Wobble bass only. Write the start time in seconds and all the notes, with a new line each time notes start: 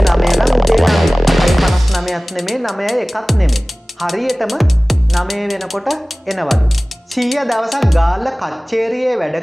Already playing: E1
0.17 E1
0.37 E1
0.47 E1
0.67 E1
0.78 E2
1.07 E1
1.48 E1